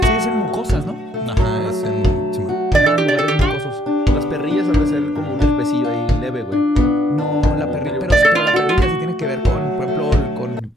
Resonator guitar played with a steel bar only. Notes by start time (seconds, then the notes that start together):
0.02 F#4
2.75 D5
2.86 A4
2.98 G4
3.08 D5
3.19 A4
3.28 G4
3.41 G4
8.12 D5
8.25 A4
8.35 F4
8.47 D5
8.56 A4
8.69 F4
8.82 F#4